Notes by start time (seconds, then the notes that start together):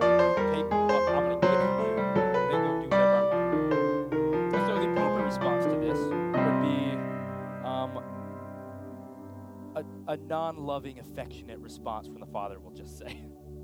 0.01 F3 D5
0.19 C5
0.37 G3 A#4
0.71 G#3 G#4
0.89 C5
1.07 F3 D5
1.42 F#3 C5
1.60 G3
1.78 A3
1.97 G3
2.15 F#3 A4
2.34 B4
2.52 E3 A4
2.91 G3 D5
3.31 F3
3.52 D#3
3.71 D3 C5
4.12 D#3 A#4
4.33 F3
4.53 G3 B4
4.76 F3
4.96 G#3 C5
5.19 G3
5.41 F3 D5
5.65 D#3
5.88 D3 B4
6.11 F3
6.34 C3 G3 C4 D#5